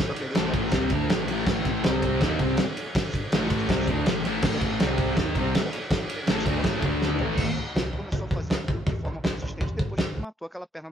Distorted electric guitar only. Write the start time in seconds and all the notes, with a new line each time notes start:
0.35 A2 E3 A3
0.73 C3 G3 C4
0.92 D3 A3 D4
1.12 A2 E3
1.30 A2 E3 A3
1.48 A2 E3 A3
1.85 C3 G3 C4
2.21 D#3 A#3 D#4
2.40 C3 G3 C4
3.34 A2 E3 A3
3.69 C3 G3 C4
3.89 D3 A3 D4
4.08 A2 E3
4.26 A2 E3 A3
4.45 A2 E3 A3
4.81 C3 G3 C4
5.18 D#3 A#3 D#4
5.38 C3 G3 C4
6.28 A2 E3 A3
6.47 D3 A3 D4
6.66 A2 E3 A3
6.85 D3 A3 D4
7.22 A2 E3 A3